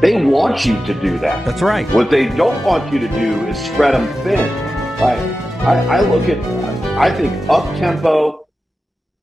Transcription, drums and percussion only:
0.65 concert bass drum medium
0.65 crash medium
0.85 snare medium
1.05 concert bass drum medium
1.05 snare medium
1.16 snare medium
1.26 snare medium
1.47 concert bass drum medium
1.47 snare medium
1.89 concert bass drum medium
1.89 snare medium
2.10 snare medium
2.20 snare medium
2.29 concert bass drum medium
2.29 snare medium
2.70 concert bass drum medium
2.70 snare medium
2.91 snare medium
3.01 snare medium
3.11 concert bass drum medium
3.11 crash soft
3.31 snare medium
3.51 concert bass drum medium
3.51 snare medium
3.62 snare medium
3.72 snare medium
3.93 concert bass drum medium
3.93 snare medium
4.35 concert bass drum medium
4.35 snare medium
4.56 snare medium
4.66 snare medium
4.77 concert bass drum medium
4.77 snare medium
5.18 concert bass drum medium
5.18 snare medium
5.39 snare medium
5.49 snare medium
5.61 concert bass drum medium
5.61 crash soft
5.81 snare medium
6.01 concert bass drum medium
6.01 snare medium
6.11 snare medium
6.22 snare medium
6.42 concert bass drum medium
6.42 snare medium
6.83 concert bass drum loud
6.83 snare medium
7.03 snare medium
7.14 snare medium
7.24 concert bass drum medium
7.24 snare medium
7.65 concert bass drum medium
7.65 snare medium
7.86 snare medium
7.96 snare medium

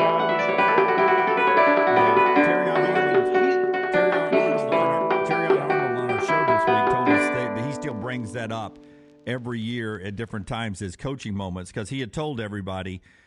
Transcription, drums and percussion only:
0.09 djembe slap medium
0.29 djembe tone medium
0.49 djembe bass medium
0.59 djembe slap soft
0.78 djembe slap medium
0.78 djembe tone medium
0.97 djembe bass medium
1.08 djembe slap medium
1.27 djembe tone medium
1.47 djembe slap medium
1.47 djembe bass medium
1.67 djembe slap soft
1.67 djembe tone medium
1.77 djembe slap medium
1.97 djembe bass medium
2.16 djembe slap medium
2.16 djembe tone medium
2.36 djembe slap soft
2.36 djembe bass medium
2.46 djembe slap soft
2.65 djembe tone medium
2.75 djembe slap medium
2.85 djembe bass medium
2.95 djembe slap soft
3.14 djembe slap medium
3.14 djembe tone medium
3.34 djembe bass medium
3.44 djembe slap medium
3.63 djembe tone medium
3.83 djembe slap medium
4.02 djembe slap soft
4.02 djembe tone medium
4.12 djembe slap medium
4.32 djembe bass medium
4.52 djembe tone medium
4.71 djembe slap soft
4.71 djembe bass medium
4.81 djembe slap medium
5.01 djembe tone medium
5.10 djembe slap medium
5.21 djembe bass medium
5.50 djembe slap medium
5.50 djembe tone medium
5.70 djembe bass medium
5.79 djembe slap soft
5.99 djembe slap soft
5.99 djembe tone medium
6.18 djembe slap medium
6.18 djembe bass medium
6.28 djembe slap soft
6.38 djembe slap soft
6.38 djembe tone medium
6.48 djembe slap medium
6.57 djembe slap soft
6.67 djembe bass medium
6.77 djembe slap soft
6.87 djembe slap medium
6.87 djembe tone medium
6.97 djembe slap soft
7.07 djembe bass medium

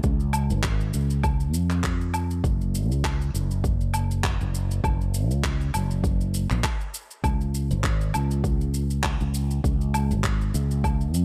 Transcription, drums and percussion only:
0.03 kick loud
0.03 shaker soft
0.20 shaker soft
0.33 low woodblock medium
0.33 shaker medium
0.50 shaker soft
0.63 kick loud
0.63 clap loud
0.63 shaker soft
0.81 shaker soft
0.94 shaker medium
1.10 shaker soft
1.24 kick loud
1.24 low woodblock medium
1.24 shaker soft
1.40 shaker soft
1.54 shaker medium
1.70 clap soft
1.70 shaker soft
1.84 kick loud
1.84 clap loud
1.84 shaker soft
2.01 shaker soft
2.14 low woodblock medium
2.14 shaker medium
2.31 shaker soft
2.44 kick loud
2.44 shaker soft
2.61 shaker soft
2.75 shaker medium
2.92 shaker soft
3.04 kick loud
3.04 clap medium
3.04 low woodblock medium
3.04 shaker soft
3.22 shaker soft
3.35 shaker medium
3.51 shaker soft
3.64 kick loud
3.64 shaker soft
3.81 shaker soft
3.94 low woodblock medium
3.94 shaker medium
4.11 shaker soft
4.24 kick loud
4.24 clap loud
4.24 shaker soft
4.41 shaker soft
4.55 shaker medium
4.71 shaker soft
4.84 kick loud
4.84 low woodblock medium
4.84 shaker soft
5.01 shaker soft
5.14 shaker medium
5.31 shaker soft
5.44 kick loud
5.44 clap medium
5.44 shaker soft
5.61 shaker soft
5.74 low woodblock medium
5.74 shaker medium
5.91 shaker soft
6.04 kick loud
6.04 shaker soft
6.21 shaker soft
6.34 shaker medium
6.50 clap soft
6.50 shaker soft
6.64 kick loud
6.64 clap loud
6.64 low woodblock medium
6.64 shaker soft
6.81 shaker soft
6.94 shaker medium
7.11 shaker soft
7.24 kick loud
7.24 low woodblock medium
7.24 shaker soft
7.41 shaker soft
7.55 shaker medium
7.71 shaker soft
7.84 kick loud
7.84 clap medium
7.84 shaker soft
8.01 shaker soft
8.14 low woodblock medium
8.14 shaker medium
8.31 shaker soft
8.44 kick loud
8.44 shaker soft
8.61 shaker soft
8.74 shaker medium
8.90 shaker soft
9.03 kick loud
9.03 clap loud
9.03 low woodblock medium
9.03 shaker soft
9.20 shaker soft
9.34 shaker medium
9.51 shaker soft
9.64 kick loud
9.64 shaker soft
9.81 shaker soft
9.94 low woodblock medium
9.94 shaker medium
10.11 shaker soft
10.24 kick loud
10.24 clap medium
10.24 shaker soft
10.41 shaker soft
10.55 shaker medium
10.71 shaker soft
10.84 kick loud
10.84 low woodblock medium
10.84 shaker soft
11.01 shaker soft
11.14 shaker medium

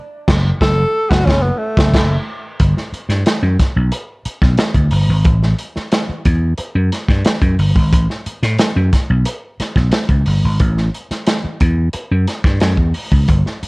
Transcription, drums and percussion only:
0.28 kick loud
0.28 snare loud
0.28 crash medium
0.61 kick medium
0.61 snare loud
1.11 kick loud
1.11 snare loud
1.27 kick loud
1.27 snare loud
1.77 kick loud
1.77 snare loud
1.94 kick loud
1.94 snare loud
1.94 crash medium
2.60 kick loud
2.60 closed hi-hat medium
2.77 snare soft
2.94 closed hi-hat medium
3.10 snare soft
3.10 closed hi-hat medium
3.26 snare medium
3.26 closed hi-hat medium
3.59 kick medium
3.59 snare soft
3.59 closed hi-hat medium
3.92 closed hi-hat medium
4.25 closed hi-hat medium
4.42 kick medium
4.42 snare soft
4.58 snare loud
4.58 closed hi-hat medium
4.75 kick medium
4.75 closed hi-hat soft
4.91 open hi-hat medium
5.25 kick loud
5.25 closed hi-hat medium
5.43 snare soft
5.59 closed hi-hat medium
5.76 snare soft
5.92 snare loud
5.92 closed hi-hat medium
6.25 kick medium
6.25 closed hi-hat medium
6.58 closed hi-hat medium
6.92 snare soft
6.92 closed hi-hat medium
7.08 kick medium
7.08 snare soft
7.25 snare loud
7.25 closed hi-hat medium
7.42 kick medium
7.42 closed hi-hat soft
7.59 open hi-hat medium
7.76 kick loud
7.93 kick loud
7.93 closed hi-hat medium
8.10 snare soft
8.26 closed hi-hat medium
8.43 snare soft
8.43 closed hi-hat medium
8.59 snare medium
8.59 closed hi-hat medium
8.93 kick medium
8.93 snare soft
8.93 closed hi-hat medium
9.25 closed hi-hat medium
9.60 snare soft
9.60 closed hi-hat medium
9.76 kick medium
9.76 snare soft
9.92 snare loud
9.92 closed hi-hat medium
10.09 kick medium
10.09 closed hi-hat soft
10.26 open hi-hat medium
10.60 kick loud
10.60 closed hi-hat medium
10.77 snare soft
10.94 closed hi-hat medium
11.11 snare soft
11.11 closed hi-hat medium
11.27 snare loud
11.27 closed hi-hat medium
11.60 kick medium
11.60 closed hi-hat medium
11.93 closed hi-hat medium
12.27 snare soft
12.27 closed hi-hat medium
12.44 kick medium
12.44 snare soft
12.60 snare loud
12.60 closed hi-hat medium
12.77 kick medium
12.94 open hi-hat medium
13.12 kick medium
13.28 kick loud
13.28 closed hi-hat medium
13.46 snare soft
13.63 closed hi-hat medium

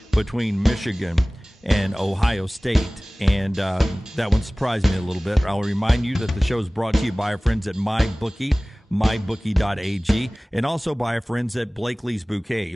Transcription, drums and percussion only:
0.13 kick loud
0.13 closed hi-hat medium
0.13 tambourine medium
0.39 open hi-hat soft
0.39 tambourine soft
0.66 kick loud
0.66 snare loud
0.66 closed hi-hat medium
0.66 tambourine loud
0.92 open hi-hat medium
0.92 tambourine medium
1.18 kick loud
1.18 closed hi-hat medium
1.44 open hi-hat soft
1.44 tambourine medium
1.70 kick loud
1.70 snare loud
1.70 closed hi-hat medium
1.70 tambourine medium
1.96 open hi-hat medium
1.96 tambourine medium
2.23 kick loud
2.23 closed hi-hat medium
2.23 tambourine medium
2.49 open hi-hat soft
2.75 kick loud
2.75 snare loud
2.75 closed hi-hat medium
2.75 tambourine loud
3.02 open hi-hat medium
3.02 tambourine medium
3.27 kick loud
3.27 closed hi-hat medium
3.27 tambourine soft
3.54 open hi-hat medium
3.54 tambourine medium
3.80 kick loud
3.80 snare loud
3.80 closed hi-hat medium
3.80 tambourine medium
4.06 open hi-hat medium
4.06 tambourine medium
4.32 kick loud
4.32 closed hi-hat medium
4.32 tambourine medium
4.58 open hi-hat soft
4.84 kick loud
4.84 snare loud
4.84 closed hi-hat medium
4.84 tambourine medium
5.11 open hi-hat medium
5.11 tambourine medium
5.37 kick loud
5.37 closed hi-hat medium
5.63 open hi-hat soft
5.63 tambourine medium
5.89 kick loud
5.89 snare medium
5.89 tambourine medium
6.15 mid tom medium
6.15 tambourine medium
6.29 floor tom loud
6.41 kick loud
6.41 closed hi-hat medium
6.41 tambourine medium
6.94 kick loud
6.94 snare medium
6.94 closed hi-hat medium
6.94 tambourine medium
7.21 tambourine medium
7.46 kick medium
7.46 closed hi-hat medium
7.46 tambourine soft
7.73 tambourine medium
7.99 kick loud
7.99 snare loud
7.99 closed hi-hat medium
7.99 tambourine medium
8.26 tambourine medium
8.51 kick loud
8.51 closed hi-hat medium
8.51 tambourine medium
9.04 kick medium
9.04 snare loud
9.04 closed hi-hat medium
9.04 tambourine medium
9.30 tambourine medium
9.56 kick loud
9.56 closed hi-hat medium
9.83 tambourine medium
10.09 kick loud
10.09 snare loud
10.09 closed hi-hat medium
10.09 tambourine medium

